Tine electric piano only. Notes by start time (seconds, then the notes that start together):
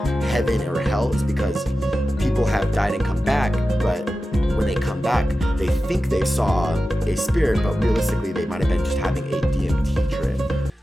Already playing: G#5
0.03 C#3 C#4 F4
0.08 C5
2.17 G#3 D#4 F#4
2.22 C#5
3.24 G#3 F4 C5
3.29 D#5
4.32 C#3 C#4 F4
4.37 B4
4.43 C5
6.20 C#3 C#4 F4 C5
6.46 G#3 D#4 F#4
6.51 C#5
7.53 G#3 F4 C5
7.58 D#5
8.60 C#3 C#4 E4
8.65 C5
8.70 F4